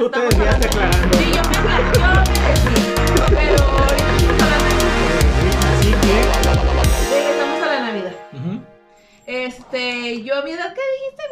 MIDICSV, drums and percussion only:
0, 0, Header, 1, 2, 480
1, 0, Start_track
1, 0, Key_signature, -4, "minor"
1, 0, Tempo, 408163
1, 367, Time_signature, 4, 2, 24, 8
1, 12073, End_track
2, 0, Start_track
2, 0, Title_t, "Drums"
2, 367, Note_on_c, 9, 36, 119
2, 367, Note_on_c, 9, 42, 82
2, 485, Note_off_c, 9, 36, 0
2, 485, Note_off_c, 9, 42, 0
2, 607, Note_on_c, 9, 36, 63
2, 608, Note_on_c, 9, 37, 57
2, 725, Note_off_c, 9, 36, 0
2, 725, Note_off_c, 9, 37, 0
2, 734, Note_on_c, 9, 42, 59
2, 848, Note_off_c, 9, 42, 0
2, 848, Note_on_c, 9, 42, 78
2, 965, Note_off_c, 9, 42, 0
2, 974, Note_on_c, 9, 37, 53
2, 1087, Note_on_c, 9, 36, 103
2, 1088, Note_on_c, 9, 46, 98
2, 1092, Note_off_c, 9, 37, 0
2, 1205, Note_off_c, 9, 36, 0
2, 1205, Note_off_c, 9, 46, 0
2, 1214, Note_on_c, 9, 37, 72
2, 1328, Note_on_c, 9, 38, 123
2, 1328, Note_on_c, 9, 42, 82
2, 1332, Note_off_c, 9, 37, 0
2, 1446, Note_off_c, 9, 38, 0
2, 1446, Note_off_c, 9, 42, 0
2, 1568, Note_on_c, 9, 42, 57
2, 1686, Note_off_c, 9, 42, 0
2, 1694, Note_on_c, 9, 42, 57
2, 1808, Note_off_c, 9, 42, 0
2, 1808, Note_on_c, 9, 42, 84
2, 1925, Note_off_c, 9, 42, 0
2, 2287, Note_on_c, 9, 36, 125
2, 2288, Note_on_c, 9, 42, 84
2, 2405, Note_off_c, 9, 36, 0
2, 2406, Note_off_c, 9, 42, 0
2, 2527, Note_on_c, 9, 36, 66
2, 2645, Note_off_c, 9, 36, 0
2, 2654, Note_on_c, 9, 42, 58
2, 2768, Note_off_c, 9, 42, 0
2, 2768, Note_on_c, 9, 42, 81
2, 2885, Note_off_c, 9, 42, 0
2, 2895, Note_on_c, 9, 37, 52
2, 3007, Note_on_c, 9, 36, 109
2, 3008, Note_on_c, 9, 46, 94
2, 3012, Note_off_c, 9, 37, 0
2, 3125, Note_off_c, 9, 36, 0
2, 3125, Note_off_c, 9, 46, 0
2, 3134, Note_on_c, 9, 37, 78
2, 3247, Note_on_c, 9, 38, 122
2, 3247, Note_on_c, 9, 42, 84
2, 3252, Note_off_c, 9, 37, 0
2, 3365, Note_off_c, 9, 38, 0
2, 3365, Note_off_c, 9, 42, 0
2, 3487, Note_on_c, 9, 42, 54
2, 3605, Note_off_c, 9, 42, 0
2, 3614, Note_on_c, 9, 42, 58
2, 3728, Note_off_c, 9, 42, 0
2, 3728, Note_on_c, 9, 42, 83
2, 3845, Note_off_c, 9, 42, 0
2, 3854, Note_on_c, 9, 36, 105
2, 3971, Note_off_c, 9, 36, 0
2, 4207, Note_on_c, 9, 36, 125
2, 4208, Note_on_c, 9, 42, 82
2, 4325, Note_off_c, 9, 36, 0
2, 4325, Note_off_c, 9, 42, 0
2, 4447, Note_on_c, 9, 36, 65
2, 4448, Note_on_c, 9, 37, 59
2, 4565, Note_off_c, 9, 36, 0
2, 4565, Note_off_c, 9, 37, 0
2, 4574, Note_on_c, 9, 42, 59
2, 4687, Note_off_c, 9, 42, 0
2, 4687, Note_on_c, 9, 42, 77
2, 4805, Note_off_c, 9, 42, 0
2, 4814, Note_on_c, 9, 37, 54
2, 4927, Note_on_c, 9, 36, 109
2, 4927, Note_on_c, 9, 46, 90
2, 4931, Note_off_c, 9, 37, 0
2, 5044, Note_off_c, 9, 36, 0
2, 5045, Note_off_c, 9, 46, 0
2, 5053, Note_on_c, 9, 37, 77
2, 5167, Note_on_c, 9, 38, 127
2, 5167, Note_on_c, 9, 42, 82
2, 5171, Note_off_c, 9, 37, 0
2, 5285, Note_off_c, 9, 38, 0
2, 5285, Note_off_c, 9, 42, 0
2, 5407, Note_on_c, 9, 42, 54
2, 5524, Note_off_c, 9, 42, 0
2, 5534, Note_on_c, 9, 42, 57
2, 5647, Note_off_c, 9, 42, 0
2, 5647, Note_on_c, 9, 42, 82
2, 5765, Note_off_c, 9, 42, 0
2, 6127, Note_on_c, 9, 36, 121
2, 6127, Note_on_c, 9, 42, 81
2, 6244, Note_off_c, 9, 36, 0
2, 6244, Note_off_c, 9, 42, 0
2, 6367, Note_on_c, 9, 36, 65
2, 6484, Note_off_c, 9, 36, 0
2, 6494, Note_on_c, 9, 42, 55
2, 6607, Note_off_c, 9, 42, 0
2, 6607, Note_on_c, 9, 42, 79
2, 6724, Note_off_c, 9, 42, 0
2, 6733, Note_on_c, 9, 37, 54
2, 6847, Note_on_c, 9, 36, 113
2, 6847, Note_on_c, 9, 46, 93
2, 6851, Note_off_c, 9, 37, 0
2, 6964, Note_off_c, 9, 36, 0
2, 6965, Note_off_c, 9, 46, 0
2, 6974, Note_on_c, 9, 37, 80
2, 7087, Note_on_c, 9, 38, 127
2, 7087, Note_on_c, 9, 42, 80
2, 7091, Note_off_c, 9, 37, 0
2, 7205, Note_off_c, 9, 38, 0
2, 7205, Note_off_c, 9, 42, 0
2, 7327, Note_on_c, 9, 42, 54
2, 7444, Note_off_c, 9, 42, 0
2, 7454, Note_on_c, 9, 42, 54
2, 7567, Note_off_c, 9, 42, 0
2, 7567, Note_on_c, 9, 42, 79
2, 7684, Note_off_c, 9, 42, 0
2, 7693, Note_on_c, 9, 36, 107
2, 7811, Note_off_c, 9, 36, 0
2, 8047, Note_on_c, 9, 36, 106
2, 8047, Note_on_c, 9, 49, 90
2, 8164, Note_off_c, 9, 49, 0
2, 8165, Note_off_c, 9, 36, 0
2, 12073, End_track
0, 0, End_of_file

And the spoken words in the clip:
Tú te desviaste hablando- aclarando. Sí, yo me, acla- yo me desvié. Pero ahorita no estamos hablando de estos temas. Así, así que. Regresamos a la Navidad. ujú. Este, yo a mi edad, ¿qué dijiste?